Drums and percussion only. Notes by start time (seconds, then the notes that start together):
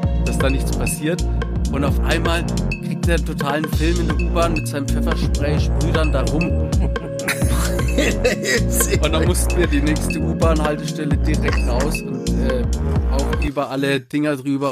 0.03 kick
0.26 closed hi-hat, claves
0.40 kick, cross-stick
0.49 claves
0.73 closed hi-hat
0.87 claves
1.19 closed hi-hat
1.42 cross-stick
1.56 kick
1.65 closed hi-hat
1.88 kick
2.11 closed hi-hat, claves
2.25 kick, cross-stick
2.34 claves
2.48 closed hi-hat
2.57 closed hi-hat
2.72 claves
3.03 kick, closed hi-hat
3.18 closed hi-hat
3.40 cross-stick
3.50 cross-stick
3.64 cross-stick
3.73 kick, crash
3.96 closed hi-hat
4.10 kick, cross-stick
4.19 claves
4.42 closed hi-hat
4.56 claves
4.88 closed hi-hat
5.12 cross-stick
5.25 kick
5.35 closed hi-hat
5.57 kick
5.81 closed hi-hat
5.94 kick, cross-stick
6.04 claves
6.27 closed hi-hat
6.41 claves
6.72 kick, closed hi-hat
6.96 cross-stick
7.19 closed hi-hat
7.42 kick
7.65 closed hi-hat
7.79 kick, cross-stick
7.88 claves
8.11 closed hi-hat
8.25 claves
8.57 closed hi-hat
8.80 cross-stick
8.94 kick
9.03 closed hi-hat
9.26 kick
9.50 closed hi-hat, claves
9.63 kick, cross-stick
9.73 claves
9.87 closed hi-hat
9.96 closed hi-hat
10.10 claves
10.42 kick, closed hi-hat
10.56 closed hi-hat
10.65 cross-stick
10.88 closed hi-hat
11.11 kick
11.34 closed hi-hat
11.48 kick, cross-stick
11.57 claves
11.80 closed hi-hat
11.95 claves
12.27 closed hi-hat
12.50 cross-stick
12.64 kick
12.73 closed hi-hat
12.96 kick
13.19 closed hi-hat
13.33 kick, cross-stick
13.42 claves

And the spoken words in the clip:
dass da nichts passiert. Und auf einmal kriegt er einen totalen Film in der U-Bahn mit seinem Pfefferspray, sprüht dann da rum. Und dann mussten wir die nächste U-Bahn-Haltestelle direkt raus und äh, auch über alle Dinger drüber.